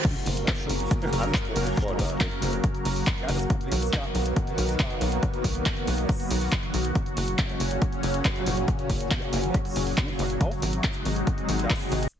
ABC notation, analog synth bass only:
X:1
M:4/4
L:1/8
Q:1/4=139
K:F#
V:1 name="Analog synth bass" clef=bass
z F,,, z F,,, z F,,, z F,,, | z F,,, z F,,, z F,,, z F,,, | z B,,, z B,,, z B,,, z B,,, | z B,,, z B,,, z B,,, z B,,, |
z F,,, z F,,, z F,,, z F,,, | z F,,, z F,,, z F,,, z F,,, | z G,,, z G,,, z G,,, z G,,, |]